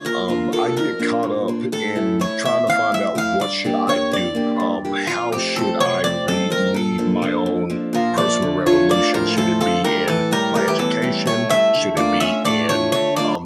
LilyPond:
<<
  \new Staff \with { instrumentName = "Bouzouki" } { \time 7/8 \tempo 4 = 126 bes'4 a'8 bes'4. r8 | a'4 cis''8 e''8 f''8 e''8 f''8 | d''4 cis''8 d''4. r8 | f'8 g'8 a'8 cis''8 d''8 a'8 bes'8 |
a'2~ a'8 bes'8 d''8~ | d''8 cis''8 d''8 bes'8 a'8 a'8 bes'8 | a'8 bes'8 bes'16 g'16 a'4 cis''8 e''8~ | e''8 d''8 e''8 d''8 cis''8 cis''8 d''8 | }
  \new Staff \with { instrumentName = "Steel-string acoustic guitar" } { \time 7/8 bes,8 <bes d' f'>8 <bes d' f'>8 f,8 <bes d' f'>8 bes,8 <bes d' f'>8 | a,8 <a cis' e'>8 <a cis' e'>8 e,8 <a cis' e'>8 a,8 <a cis' e'>8 | g,8 <bes d' g'>8 <bes d' g'>8 d8 <bes d' g'>8 g,8 <bes d' g'>8 | f,8 <f a c'>8 <f a c'>8 c8 <f a c'>8 f,8 <f a c'>8 |
bes,8 <f bes d'>8 <f bes d'>8 f,8 <f bes d'>8 bes,8 <f bes d'>8 | d8 <a d' f'>8 <a d' f'>8 a,8 <a d' f'>8 d8 <a d' f'>8 | a,8 <g a cis'>8 <g a cis'>8 e,8 <g a cis'>8 a,8 <g a cis'>8 | d8 <a d' f'>8 <a d' f'>8 a,8 <a d' f'>8 d8 <a d' f'>8 | }
  \new Staff \with { instrumentName = "Bouzouki" } { \time 7/8 r2. r8 | r2. r8 | r2. r8 | r2. r8 |
r2 r8 f8 a8~ | a8 a8 bes8 f8 f8 f8 g8 | e8 g8 g16 e16 e4 a8 a8~ | a8 bes8 cis'8 a8 a8 a8 bes8 | }
>>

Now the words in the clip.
um, I get caught up in trying to find out what should I do? Um, how should I re- lead my own personal revolution? Should it be in my education? Should it be in um,